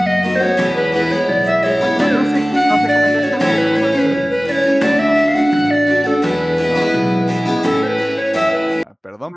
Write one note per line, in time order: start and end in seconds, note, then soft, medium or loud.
0.00 0.39 F#1 medium
0.00 0.23 A3 soft
0.00 0.24 B3 medium
0.00 0.24 F#4 medium
0.06 0.37 D#5 loud
0.23 0.41 D#3 soft
0.23 0.42 A3 soft
0.23 0.41 B3 medium
0.23 0.39 F#4 soft
0.35 0.43 C5 medium
0.40 0.58 A3 soft
0.40 0.58 B3 medium
0.40 0.58 F#4 medium
0.40 0.75 C#5 loud
0.57 0.93 E2 medium
0.57 1.10 E2 medium
0.57 0.94 B2 medium
0.57 0.91 E3 medium
0.57 0.92 G#3 medium
0.57 0.93 B3 medium
0.57 0.94 E4 medium
0.76 0.92 B4 loud
0.92 1.11 E3 medium
0.92 1.11 G#3 medium
0.92 1.10 B3 medium
0.92 1.09 E4 medium
0.92 1.13 B4 medium
1.10 1.62 E3 soft
1.10 1.63 G#3 soft
1.10 1.64 B3 medium
1.10 1.64 E4 soft
1.10 1.30 C#5 medium
1.29 1.80 B1 medium
1.29 1.46 D5 medium
1.46 1.65 E5 medium
1.63 1.81 E3 medium
1.63 1.82 G#3 medium
1.63 1.81 B3 medium
1.63 1.80 E4 medium
1.63 1.99 C#5 medium
1.81 1.99 E3 soft
1.81 1.99 G#3 soft
1.81 2.00 B3 medium
1.81 1.99 E4 medium
1.99 2.51 D2 loud
1.99 2.33 D3 medium
1.99 2.35 A3 medium
1.99 2.35 D4 medium
1.99 2.36 F#4 medium
1.99 2.16 D5 medium
2.34 2.52 D3 medium
2.34 2.53 A3 medium
2.34 2.52 D4 medium
2.34 2.51 F#4 medium
2.52 3.06 A3 soft
2.52 3.06 D4 medium
2.52 3.05 F#4 medium
2.52 2.87 F#5 loud
2.70 3.21 A1 medium
2.88 3.25 D5 loud
3.05 3.23 D3 medium
3.05 3.24 A3 medium
3.05 3.23 D4 medium
3.05 3.21 F#4 medium
3.23 3.40 A3 soft
3.23 3.41 D4 medium
3.23 3.41 F#4 medium
3.23 3.39 C#5 medium
3.40 3.92 A1 loud
3.40 3.76 A2 medium
3.40 3.74 E3 medium
3.40 3.76 A3 medium
3.40 3.76 C#4 medium
3.40 3.77 E4 medium
3.40 3.59 C#5 loud
3.58 3.78 B4 loud
3.75 3.93 E3 medium
3.75 3.94 A3 medium
3.75 3.93 C#4 medium
3.75 3.91 E4 medium
3.75 3.95 C#5 loud
3.92 4.45 A3 soft
3.92 4.47 C#4 medium
3.92 4.46 E4 medium
3.92 4.13 B4 medium
4.11 4.62 E1 medium
4.11 4.29 C#5 medium
4.30 4.46 B4 loud
4.45 4.64 E3 medium
4.45 4.64 A3 soft
4.45 4.64 C#4 medium
4.45 4.62 E4 medium
4.45 4.53 D5 medium
4.52 4.80 C#5 medium
4.63 4.80 A3 soft
4.63 4.82 C#4 medium
4.63 4.82 E4 medium
4.81 5.33 D2 loud
4.81 5.15 D3 medium
4.81 5.16 A3 medium
4.81 5.17 D4 medium
4.81 5.18 F#4 medium
4.81 5.00 D5 loud
4.99 5.29 E5 loud
5.16 5.34 D3 medium
5.16 5.35 A3 medium
5.16 5.34 D4 medium
5.16 5.33 F#4 medium
5.28 5.36 F5 medium
5.34 5.87 A3 soft
5.34 5.88 D4 medium
5.34 5.87 F#4 medium
5.34 5.72 F#5 loud
5.52 6.04 A1 medium
5.71 6.08 D5 loud
5.87 6.05 D3 medium
5.87 6.06 A3 medium
5.87 6.05 D4 medium
5.87 6.03 F#4 medium
6.04 6.23 A3 soft
6.04 6.23 D4 medium
6.04 6.22 F#4 medium
6.04 6.25 A4 medium
6.22 6.58 E2 medium
6.22 6.75 E2 loud
6.22 6.58 B2 medium
6.22 6.56 E3 medium
6.22 6.57 G#3 medium
6.22 6.58 B3 medium
6.22 6.59 E4 medium
6.22 7.29 B4 medium
6.57 6.75 E3 medium
6.57 6.76 G#3 medium
6.57 6.75 B3 medium
6.57 6.74 E4 medium
6.75 7.27 E3 medium
6.75 7.28 G#3 medium
6.75 7.29 B3 medium
6.75 7.29 E4 medium
6.94 7.45 B1 medium
7.28 7.46 E3 medium
7.28 7.46 G#3 medium
7.28 7.46 B3 medium
7.28 7.44 E4 medium
7.45 7.63 E3 soft
7.45 7.64 G#3 medium
7.45 7.64 B3 medium
7.45 7.64 E4 medium
7.63 8.16 A1 medium
7.63 7.99 A2 medium
7.63 7.98 E3 medium
7.63 7.98 A3 medium
7.63 7.99 C#4 medium
7.63 8.01 E4 medium
7.63 7.84 A4 medium
7.83 7.89 C5 loud
7.88 8.20 B4 loud
7.98 8.34 E3 medium
7.98 8.34 A3 medium
7.98 8.34 C#4 medium
7.98 8.35 E4 medium
8.18 8.35 C#5 medium
8.33 8.83 E2 medium
8.33 8.70 A2 medium
8.33 8.68 E3 medium
8.33 8.69 A3 medium
8.33 8.70 C#4 medium
8.33 8.71 E4 medium
8.33 8.51 E5 loud
8.52 8.83 B4 medium
8.69 8.83 E3 soft
8.69 8.83 A3 medium
8.69 8.83 C#4 soft
8.69 8.83 E4 medium